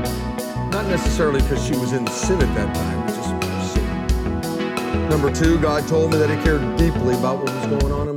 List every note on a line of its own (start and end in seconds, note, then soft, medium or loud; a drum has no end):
0.00 0.65 A3 medium
0.00 0.65 B3 medium
0.00 0.16 B3 medium
0.00 0.66 D#4 medium
0.00 0.69 F#4 medium
0.00 2.38 F#4 medium
0.00 8.08 B4 medium
0.00 2.37 D#5 medium
0.00 2.38 A5 medium
0.05 0.30 B1 loud
0.05 closed hi-hat medium
0.21 muted clean electric guitar stroke soft
0.38 0.50 B3 medium
0.38 closed hi-hat medium
0.56 0.68 B1 medium
0.72 0.97 C#2 medium
0.72 muted clean electric guitar stroke soft
0.72 cross-stick loud
0.72 closed hi-hat medium
0.89 1.02 A3 medium
0.89 1.02 B3 medium
0.89 1.02 D#4 medium
0.89 1.02 F#4 medium
1.05 2.06 A3 medium
1.05 1.17 A3 medium
1.05 2.06 B3 medium
1.05 2.06 D#4 medium
1.05 2.07 F#4 medium
1.05 kick medium
1.05 closed hi-hat medium
1.22 1.34 G#3 medium
1.39 muted clean electric guitar stroke soft
1.39 kick medium
1.39 closed hi-hat medium
1.56 1.69 B1 medium
1.56 1.68 A3 medium
1.73 1.99 B2 medium
1.73 1.85 B3 medium
1.73 2.05 B5 medium
1.73 closed hi-hat medium
2.07 2.23 A5 medium
2.07 muted clean electric guitar stroke soft
2.07 cross-stick loud
2.07 closed hi-hat medium
2.23 2.37 B1 medium
2.23 2.35 A3 medium
2.23 2.40 G#5 medium
2.40 2.53 E2 medium
2.40 3.48 G#3 medium
2.40 2.52 G#3 medium
2.40 3.48 B3 medium
2.40 3.49 E4 medium
2.40 8.08 F#4 medium
2.40 3.49 F#4 medium
2.40 5.41 E5 medium
2.40 2.72 F#5 medium
2.40 5.41 G#5 medium
2.40 kick medium
2.40 closed hi-hat medium
2.58 2.70 D#2 medium
2.74 3.00 E2 loud
2.74 closed hi-hat medium
2.91 muted clean electric guitar stroke soft
3.08 3.20 G#3 medium
3.08 closed hi-hat medium
3.25 3.38 E2 medium
3.25 3.37 F#3 medium
3.42 3.67 F#2 medium
3.42 muted clean electric guitar stroke soft
3.42 cross-stick loud
3.42 closed hi-hat medium
3.75 4.38 G#3 medium
3.75 3.87 G#3 medium
3.75 4.38 B3 medium
3.75 4.38 E4 medium
3.75 4.39 F#4 medium
3.75 kick medium
3.75 closed hi-hat medium
3.92 4.04 F#3 medium
4.09 muted clean electric guitar stroke soft
4.09 kick medium
4.09 closed hi-hat medium
4.26 4.39 E2 loud
4.26 4.38 G#3 medium
4.43 4.69 E3 loud
4.43 4.55 B3 medium
4.43 closed hi-hat medium
4.59 4.76 G#3 medium
4.59 4.77 B3 medium
4.59 4.77 E4 medium
4.59 4.77 F#4 medium
4.77 cross-stick loud
4.77 closed hi-hat medium
4.93 5.06 E2 medium
4.93 5.10 G#3 soft
4.93 5.05 G#3 medium
4.93 5.10 E4 medium
5.10 5.23 D#2 medium
5.10 5.27 B3 medium
5.10 5.26 G#4 medium
5.10 muted clean electric guitar stroke soft
5.10 closed hi-hat medium
5.27 5.40 E2 medium
5.27 5.39 B3 medium
5.27 5.44 F#4 medium
5.44 5.70 F#2 loud
5.44 6.06 A3 medium
5.44 6.07 B3 medium
5.44 6.07 D4 medium
5.44 5.56 D4 medium
5.44 6.07 F#4 medium
5.44 8.08 D5 medium
5.44 8.08 A5 medium
5.44 kick loud
5.44 closed hi-hat medium
5.61 muted clean electric guitar stroke soft
5.78 5.90 B3 medium
5.78 closed hi-hat medium
5.95 6.07 F#2 medium
6.11 6.37 G#2 medium
6.11 muted clean electric guitar stroke soft
6.11 cross-stick loud
6.11 closed hi-hat medium
6.27 6.40 A3 medium
6.27 6.41 B3 medium
6.27 6.41 D4 medium
6.27 6.41 F#4 medium
6.45 7.45 A3 medium
6.45 6.57 A3 medium
6.45 7.45 B3 medium
6.45 7.45 D4 medium
6.45 7.46 F#4 medium
6.45 kick medium
6.45 closed hi-hat medium
6.63 6.74 G#3 medium
6.79 muted clean electric guitar stroke soft
6.79 kick medium
6.79 closed hi-hat medium
6.95 7.08 F#2 medium
6.95 7.07 A3 medium
7.12 7.38 F#3 loud
7.12 7.24 B3 medium
7.12 closed hi-hat medium
7.46 muted clean electric guitar stroke soft
7.46 cross-stick loud
7.46 closed hi-hat medium
7.63 7.76 A2 medium
7.63 7.75 A3 medium
7.80 7.93 E1 medium
7.80 7.92 G#3 medium
7.80 kick medium
7.80 closed hi-hat medium
7.97 8.08 F#1 medium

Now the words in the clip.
Not necessarily because she was in sin at that time, but just sin. Number two, God told me that He cared deeply about what was going on in